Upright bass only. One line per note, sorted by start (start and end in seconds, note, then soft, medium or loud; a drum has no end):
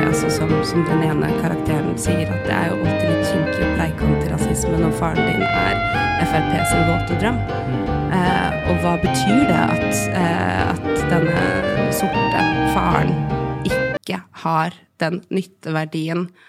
0.11 0.48 G1 medium
0.49 0.87 A#1 medium
0.88 1.26 C2 medium
1.27 1.50 D#2 medium
1.52 muted upright bass stroke soft
1.66 2.04 A#2 medium
2.05 2.43 G2 loud
2.45 2.83 G#2 medium
2.84 3.21 G2 medium
3.22 3.60 F2 medium
3.61 3.99 D#2 medium
4.00 4.37 D2 medium
4.38 4.76 C2 loud
4.77 5.15 B1 medium
5.15 5.53 A1 loud
5.54 5.92 G1 medium
5.92 6.30 F1 medium
6.31 6.69 G1 medium
6.70 7.08 G#1 medium
7.09 7.46 G1 medium
7.47 7.70 B1 medium
7.72 muted upright bass stroke soft
7.86 8.25 D2 medium
8.25 8.64 D#2 medium
8.65 8.87 F2 medium
8.89 muted upright bass stroke soft
9.03 9.41 C3 medium
9.41 9.80 A#2 loud
9.81 10.19 G#2 loud
10.20 10.58 G2 medium
10.58 10.96 F2 medium
10.97 11.34 D2 loud
11.35 11.58 B1 medium
11.60 muted upright bass stroke soft
11.74 11.97 C2 loud
11.98 muted upright bass stroke soft
12.12 12.51 A#1 loud
12.51 12.90 C2 loud
12.90 13.29 D2 loud
13.30 13.68 C2 medium
13.69 13.97 C3 medium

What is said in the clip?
altså som, som, den ene karakteren sier, at det er jo alltid litt kinkig å preike antirasisme når faren din er Frp sin våte drøm. Mm. Uh, og hva betyr det at, at denne sorte faren ikke har den nytteverdien